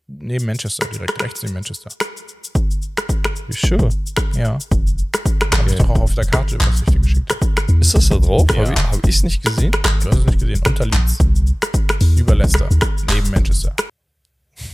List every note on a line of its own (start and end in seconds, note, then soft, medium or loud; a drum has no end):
0.39 shaker medium
0.54 shaker soft
0.66 shaker soft
0.81 finger snap medium
0.81 cross-stick medium
0.81 shaker medium
0.93 shaker medium
1.08 finger snap medium
1.08 cross-stick medium
1.08 shaker medium
1.19 finger snap medium
1.19 cross-stick medium
1.19 shaker medium
1.36 shaker medium
1.47 shaker medium
1.63 shaker soft
1.74 shaker medium
1.90 shaker medium
2.00 finger snap medium
2.00 cross-stick medium
2.00 shaker medium
2.17 shaker medium
2.28 shaker soft
2.44 shaker medium
2.55 kick loud
2.55 shaker medium
2.71 shaker medium
2.82 shaker soft
2.97 finger snap medium
2.97 cross-stick medium
2.97 shaker medium
3.09 kick medium
3.09 shaker medium
3.24 finger snap medium
3.24 cross-stick medium
3.24 shaker medium
3.36 shaker medium
3.52 shaker medium
3.63 kick loud
3.63 shaker medium
3.79 kick loud
3.79 shaker soft
3.91 shaker medium
4.06 shaker medium
4.17 finger snap medium
4.17 kick medium
4.17 cross-stick medium
4.17 shaker medium
4.33 shaker medium
4.45 shaker soft
4.60 shaker medium
4.72 5.03 F1 loud
4.72 kick loud
4.72 shaker medium
4.87 shaker medium
4.98 shaker medium
5.14 finger snap medium
5.14 cross-stick medium
5.14 shaker medium
5.26 kick loud
5.26 shaker medium
5.41 finger snap medium
5.41 cross-stick medium
5.41 shaker medium
5.52 5.73 G#1 medium
5.52 finger snap medium
5.52 cross-stick loud
5.52 clap loud
5.52 shaker medium
5.68 shaker medium
5.79 6.11 D#1 medium
5.79 kick loud
5.79 shaker medium
5.95 kick loud
5.95 shaker medium
6.07 shaker medium
6.22 6.31 F1 medium
6.22 shaker medium
6.33 finger snap medium
6.33 kick medium
6.33 cross-stick loud
6.33 shaker medium
6.49 shaker medium
6.61 6.81 A#1 medium
6.61 clap medium
6.61 shaker medium
6.76 shaker loud
6.88 7.19 C2 loud
6.88 kick loud
6.88 shaker medium
7.03 shaker medium
7.14 shaker soft
7.30 finger snap medium
7.30 cross-stick medium
7.30 shaker loud
7.42 kick loud
7.42 shaker medium
7.57 finger snap medium
7.57 cross-stick medium
7.57 shaker medium
7.68 7.89 E2 medium
7.68 shaker medium
7.84 shaker medium
7.96 8.28 C2 medium
7.96 kick loud
7.96 shaker medium
8.11 kick loud
8.11 shaker medium
8.23 shaker medium
8.38 8.47 D#2 medium
8.38 shaker medium
8.49 finger snap medium
8.49 kick medium
8.49 cross-stick loud
8.49 shaker medium
8.65 shaker medium
8.77 8.97 E1 loud
8.77 clap medium
8.77 shaker medium
8.93 shaker loud
9.04 9.36 F1 loud
9.04 kick loud
9.04 shaker medium
9.19 shaker medium
9.31 shaker medium
9.46 finger snap medium
9.46 cross-stick medium
9.46 shaker loud
9.58 kick loud
9.58 shaker medium
9.73 finger snap medium
9.73 cross-stick medium
9.73 shaker medium
9.84 10.05 G#1 medium
9.84 finger snap medium
9.84 cross-stick loud
9.84 clap loud
9.84 shaker medium
10.01 shaker medium
10.12 10.44 D#1 loud
10.12 kick loud
10.12 shaker medium
10.28 kick loud
10.28 shaker medium
10.39 shaker medium
10.55 10.63 F1 medium
10.55 shaker medium
10.65 finger snap medium
10.65 kick medium
10.65 cross-stick loud
10.65 shaker medium
10.82 shaker medium
10.93 11.13 A#1 medium
10.93 clap medium
10.93 shaker medium
11.09 shaker loud
11.20 11.52 C2 loud
11.20 kick loud
11.20 shaker medium
11.36 shaker medium
11.47 shaker medium
11.62 finger snap medium
11.62 cross-stick medium
11.62 shaker medium
11.74 kick loud
11.74 shaker medium
11.89 finger snap medium
11.89 cross-stick medium
11.89 shaker medium
12.01 12.21 E2 medium
12.01 open hi-hat medium
12.01 shaker medium
12.17 shaker medium
12.28 12.60 C2 medium
12.28 kick loud
12.28 shaker medium
12.44 kick loud
12.44 shaker medium
12.54 finger snap medium
12.54 cross-stick loud
12.54 shaker medium
12.71 12.79 D#2 medium
12.71 shaker medium
12.81 finger snap medium
12.81 kick medium
12.81 cross-stick loud
12.81 shaker medium
12.98 shaker medium
13.09 13.29 E1 loud
13.09 clap medium
13.09 open hi-hat medium
13.09 shaker medium
13.25 shaker loud
13.36 13.68 F1 loud
13.36 kick loud
13.36 shaker medium
13.52 shaker medium
13.63 shaker soft
13.78 finger snap medium
13.78 cross-stick medium
13.78 shaker loud